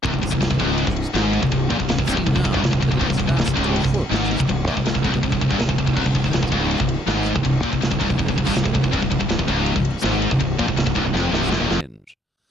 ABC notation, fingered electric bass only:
X:1
M:4/4
L:1/16
Q:1/4=162
K:Ab
V:1 name="Fingered electric bass" clef=bass
C,,, C,,, C,,, C,,, C,,, C,,, D,,,3 C,,,2 z A,,,3 C,,, | C,,,2 B,,, C,,, C,,, C,,, C,,, C,,, C,,, C,,, C,,, G,,, C,,, C,,, C,,, C,,, | C,,, C,,, C,,, C,,, C,,, C,,, D,,,3 C,,,2 z A,,,3 C,,, | C,,,2 B,,, C,,, C,,, C,,, C,,, C,,, C,,, C,,, C,,, G,,, C,,, C,,, C,,, C,,, |
C,,, C,,, C,,, C,,, C,,, C,,, D,,,3 C,,,2 z A,,,3 C,,, | C,,,2 B,,, C,,, C,,, C,,, C,,, C,,, C,,, C,,, C,,, G,,, C,,, C,,, C,,, C,,, | C,,, C,,, C,,, C,,, C,,, C,,, D,,,3 C,,,2 z A,,,3 C,,, | C,,,2 B,,, C,,, C,,, C,,, C,,, C,,, F,,,2 C,,,2 ^F,,, E,,, =F,,,2 |]